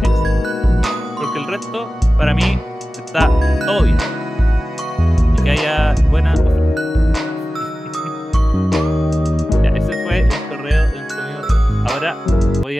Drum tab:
HH |x-----------x-----------x-----x-----x-----x-x-x-|x-----------x-----------x-----x--x--x-----x-----|x-----------x-----------x-----x-----x-----x-x-x-|x-----------x-----------x-----x-----x-----x-x-x-|
CP |------------x-----------------------x-----------|------------x-----------------------x-----------|------------x-----------------------x-----------|------------x-----------------------x-----------|
SD |------------------------------------------------|---------------------------------r--------------|------------------------------------------------|------------------------------------------------|
BD |o--------o--------------------o-----------------|o--------o--------o-----------o-----------o-----|o--------o--------------------o-----------------|o--------o--------o-----------o-----------o-----|